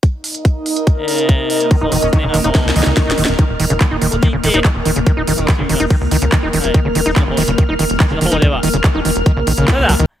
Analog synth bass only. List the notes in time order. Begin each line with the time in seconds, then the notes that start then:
1.81 D#1
1.92 D#1
2.02 D#1
2.23 E1
2.34 E1
2.44 E1
2.65 C#2
2.76 C#2
2.86 C#2
3.07 D#1
3.18 D#1
3.28 D#1
3.49 D#1
3.60 D#1
3.70 D#1
3.91 D#1
4.02 D#1
4.12 D#1
4.33 D#1
4.44 D#1
4.54 D#1
4.75 D#1
4.86 D#1
4.96 D#1
5.17 D#1
5.28 D#1
5.38 D#1
5.59 E1
5.69 E1
5.80 E1
6.01 C#2
6.11 C#2
6.22 C#2
6.43 D#1
6.53 D#1
6.64 D#1
6.85 D#1
6.95 D#1
7.06 D#1
7.27 D#1
7.37 D#1
7.48 D#1
7.69 D#1
7.79 D#1
7.90 D#1
8.11 D#1
8.21 D#1
8.32 D#1
8.53 D#1
8.63 D#1
8.74 D#1
8.95 E1
9.05 E1
9.16 E1
9.37 A#1
9.47 A#1
9.58 A#1
9.79 C#2
9.89 C#2
10.00 C#2